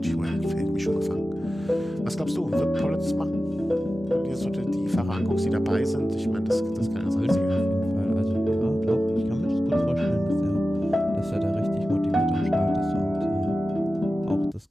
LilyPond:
<<
  \new Staff \with { instrumentName = "Felt piano" } { \time 3/4 \key e \dorian \tempo 4 = 75 r8 g'8 a'4 b'4 | cis''4. b'8 b'4 | r8 g'8 a'4 b'4 | cis''4. a'8 a'4 |
d''4. e''4. | fis''8 e''2~ e''8 | }
  \new Staff \with { instrumentName = "Felt piano" } { \time 3/4 \key e \dorian \tuplet 3/2 { e,8 g8 d'8 g8 e'8 g8 e'8 g8 d'8 } | \tuplet 3/2 { e,8 g8 d'8 g8 e'8 g8 e'8 g8 d'8 } | \tuplet 3/2 { fis,8 a8 cis'8 a8 e'8 a8 e'8 a8 cis'8 } | \tuplet 3/2 { fis,8 a8 cis'8 a8 e'8 a8 e'8 a8 cis'8 } |
\tuplet 3/2 { e,8 g8 d'8 g8 e'8 g8 e'8 g8 d'8 } | \tuplet 3/2 { e,8 g8 d'8 g8 e'8 g8 e'8 g8 d'8 } | }
>>